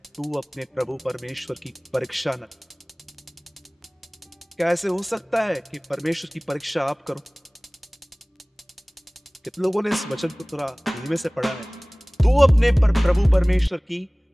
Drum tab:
HH |x--x--x--x--x--x--x-----x-----x--x--x--x--x--x--|x--x--x--x--x--x--x-----x-----x--x--x--x--x--x--|x--x--x--x--x--x--x-----x-----x--x--x--x--x--x--|x--x--x--x--x--x--x-----x-----x--x--x--x--x-x-x-|
CP |------------------------------------------------|------------------------------------------------|------------------------------------------------|------------------------------------------------|
SD |------------------------------------------------|------------------------------------------------|------------------------------------------------|------------------------------------------------|
BD |------------------------------------------------|------------------------------------------------|------------------------------------------------|------------------------------------------------|

HH |x--x--x--x--x--x--x-----x-----x--x--x--x--x--x--|x--x--x--x--x--x--x-----x-----x--x--x--x--x--x--|x--x--x--x--x--x--x-----x-----x--x--x--x--x--x--|x--x--x--x--x--x--x-----x-----x--x--x--x--x-x-x-|
CP |------------------------------------------------|------------------------------------------------|------------------------x-----------------------|------x-----------------x-----------------------|
SD |------------------------------------------------|------------------------------------------------|------------------------o-----------------------|------o-----------------o-----------------------|
BD |------------------------------------------------|------------------------------------------------|------------------------------------------------|------------------------------------------------|

HH |x--x--x--x--x--x--x-----x--x--x--x--x--x--x-x---|
CP |------------------------x-----------------------|
SD |------------------------o-----------------------|
BD |o--------o--------o--------------o--------------|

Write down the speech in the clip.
तू अपने प्रभु परमेश्वर की परीक्षा न क्या ऐसे हो सकता है कि परमेश्वर की परीक्षा आप करो? कितने लोगों ने इस वचन को थोड़ा धीमे से पढ़ा है? तू अपने पर प्रभु परमेश्वर की